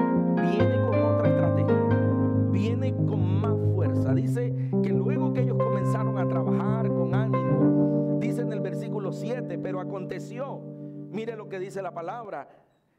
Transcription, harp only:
0.00 1.69 A#3 medium
0.00 0.60 C4 medium
0.00 0.93 D4 medium
0.00 1.68 A#4 medium
0.00 0.59 C5 medium
0.00 0.92 D5 medium
0.37 0.65 G#3 medium
0.37 2.65 G#4 medium
0.60 1.25 C4 medium
0.60 1.24 C5 loud
0.92 3.73 D4 medium
0.92 2.77 D5 medium
1.25 1.91 C4 medium
1.25 1.90 C5 medium
1.68 4.90 A#3 medium
1.68 3.80 A#4 medium
1.91 4.91 C4 medium
1.91 3.89 C5 medium

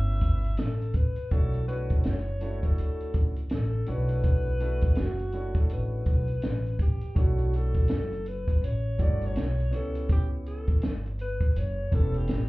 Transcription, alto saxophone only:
0.00 0.61 E5 loud
0.59 0.97 A4 medium
0.96 1.33 B4 medium
1.31 1.67 A4 loud
1.68 2.00 B4 medium
1.99 2.08 C5 medium
2.07 2.67 C#5 loud
2.66 3.27 A4 medium
3.54 3.93 A4 medium
3.91 5.02 B4 loud
5.01 5.62 F#4 medium
5.61 5.72 A4 medium
5.73 6.77 B4 medium
6.82 7.21 G4 medium
7.19 7.57 F#4 loud
7.56 8.29 A4 medium
8.28 8.66 B4 loud
8.64 9.03 C#5 loud
9.01 9.27 D5 loud
9.26 9.77 C#5 loud
9.75 10.10 A4 medium
10.12 10.28 G4 loud
10.47 10.92 A4 medium
11.21 11.60 B4 loud
11.58 11.96 C#5 medium
11.94 12.19 A4 medium
12.18 12.48 G4 medium

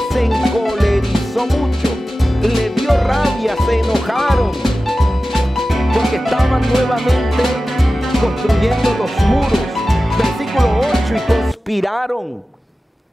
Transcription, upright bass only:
0.10 0.51 D2 loud
0.68 muted upright bass stroke medium
0.80 1.21 A1 medium
1.38 muted upright bass stroke medium
1.50 1.91 D2 medium
2.08 muted upright bass stroke medium
2.20 2.60 A1 medium
2.78 muted upright bass stroke medium
2.90 3.30 G1 medium
3.48 muted upright bass stroke medium
3.60 4.00 D2 medium
4.18 muted upright bass stroke medium
4.30 4.46 G1 loud
4.53 muted upright bass stroke medium
4.66 4.84 A1 medium
4.88 muted upright bass stroke medium
5.00 5.19 B1 medium
5.22 muted upright bass stroke medium
5.35 5.54 C2 medium
5.58 muted upright bass stroke medium
5.70 6.10 D2 loud
6.28 muted upright bass stroke medium
6.39 6.80 A1 medium
6.97 muted upright bass stroke medium
7.09 7.50 D2 loud
7.67 muted upright bass stroke medium
7.79 7.98 C2 medium
8.02 muted upright bass stroke medium
8.15 8.34 B1 medium
8.37 muted upright bass stroke medium
8.49 8.89 A1 loud
9.07 muted upright bass stroke medium
9.19 9.59 E1 medium
9.77 muted upright bass stroke medium
9.89 10.29 A1 loud
10.47 muted upright bass stroke medium
10.59 10.78 B1 medium
10.81 muted upright bass stroke medium
10.94 11.13 C#2 medium
11.29 11.52 D2 loud

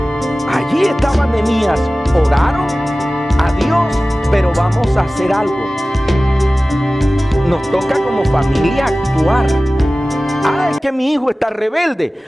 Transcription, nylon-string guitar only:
0.00 2.37 D3 medium
0.00 0.20 C4 medium
0.00 0.24 D4 medium
0.00 0.50 A4 medium
0.21 1.75 C4 medium
0.51 1.44 A4 medium
0.82 2.05 F4 medium
1.14 3.60 A3 medium
1.45 2.37 A4 medium
1.75 2.68 C4 medium
2.06 3.29 F4 medium
2.37 4.84 D3 medium
2.37 2.98 A4 medium
2.68 4.22 C4 medium
2.99 3.91 A4 medium
3.30 4.53 F4 medium
3.61 4.92 A3 medium
3.92 4.85 A4 medium
4.23 5.15 C4 medium
4.54 4.92 F4 medium
4.85 7.31 C3 medium
4.85 5.46 G4 medium
5.15 6.69 D4 medium
5.47 6.38 G4 medium
5.77 7.00 E4 medium
6.08 8.55 G3 medium
6.39 7.32 G4 medium
6.69 7.01 D4 medium
7.01 7.18 D4 medium
7.18 8.24 E4 medium
7.32 9.79 C3 medium
7.32 7.93 G4 medium
7.63 9.18 D4 medium
7.94 8.86 G4 medium
8.25 9.48 E4 medium
8.56 9.87 G3 medium
8.87 9.80 G4 medium
9.18 10.10 D4 medium
9.49 9.87 E4 medium
9.80 10.78 D3 medium
9.80 10.41 A4 medium
10.11 10.78 C4 medium
10.42 10.59 G4 medium
10.59 10.78 A4 medium
10.73 10.78 D4 medium

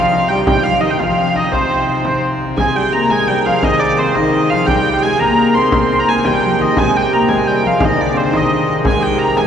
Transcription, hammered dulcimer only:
0.00 1.52 C4 medium
0.00 0.80 D#4 medium
0.00 0.11 F4 medium
0.00 0.30 G4 medium
0.11 0.99 F4 medium
0.30 0.46 G4 medium
0.47 2.63 G4 medium
0.80 1.35 D#4 medium
0.99 3.45 F4 medium
1.35 3.63 D#4 medium
1.52 3.98 C4 medium
2.57 2.80 G#4 medium
2.74 3.18 G4 medium
2.92 5.22 A#4 medium
3.12 4.76 G#4 medium
3.46 4.08 F4 medium
3.64 4.16 D#4 medium
3.99 7.99 C4 medium
4.09 4.51 F4 soft
4.17 6.59 D#4 medium
4.51 7.62 F4 medium
4.70 4.86 G4 medium
4.87 5.12 G4 medium
5.06 6.08 G#4 medium
5.22 5.38 A#4 medium
5.38 5.98 A#4 medium
5.55 5.73 C5 medium
5.73 8.37 C5 medium
5.98 7.12 A#4 medium
6.08 6.32 G#4 medium
6.26 6.83 G4 medium
6.59 7.81 D#4 medium
6.77 7.02 G#4 medium
6.96 7.35 G4 medium
7.12 9.17 A#4 medium
7.29 8.83 G#4 medium
7.62 9.46 F4 medium
7.81 8.02 D#4 medium
7.96 8.37 D4 medium
8.13 9.46 C4 medium
8.31 9.46 D#4 medium
8.84 9.05 G#4 medium
8.99 9.42 G4 medium
9.17 9.46 A#4 medium
9.36 9.46 G#4 medium

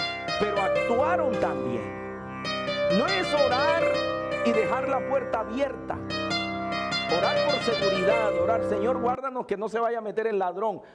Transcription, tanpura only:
0.00 0.34 C2 soft
0.00 0.95 G2 medium
0.00 1.56 C3 medium
0.34 2.82 C2 medium
0.95 3.44 G2 medium
1.56 2.20 C3 medium
2.20 4.06 C3 medium
2.83 5.31 C2 medium
3.44 5.91 G2 medium
4.06 4.68 C3 medium
4.68 6.52 C3 medium
5.31 7.76 C2 medium
5.92 8.38 G2 medium
6.52 7.13 C3 medium
7.13 9.01 C3 medium
7.77 9.15 C2 medium
8.38 9.15 G2 medium
9.01 9.15 C3 medium

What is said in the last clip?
pero actuaron también. No es orar y dejar la puerta abierta. Orar por seguridad, orar, Señor, guárdanos que no se vaya a meter el ladrón.